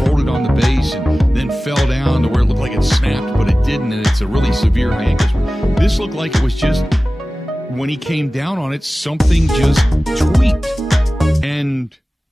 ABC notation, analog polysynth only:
X:1
M:4/4
L:1/16
Q:1/4=105
K:D#phr
V:1 name="Analog polysynth"
z [G,A,DA]3 z [G,A,DA]4- [G,A,DA] z4 [G,A,DA]2 | z [G,DFB]3 z [G,DFB]4- [G,DFB] z4 [G,DFB]2 | z [G,CEB]3 z [G,CEG]4- [G,CEG] z4 [F,CDA]2 | z16 |
z2 [A,DG]3 z [A,DG]3 z2 [A,DG]3 z2 |]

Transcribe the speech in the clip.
rolled it on the base and then fell down to where it looked like it snapped but it didn't and it's a really severe high ankle sprain. This looked like it was just when he came down on it something just tweaked and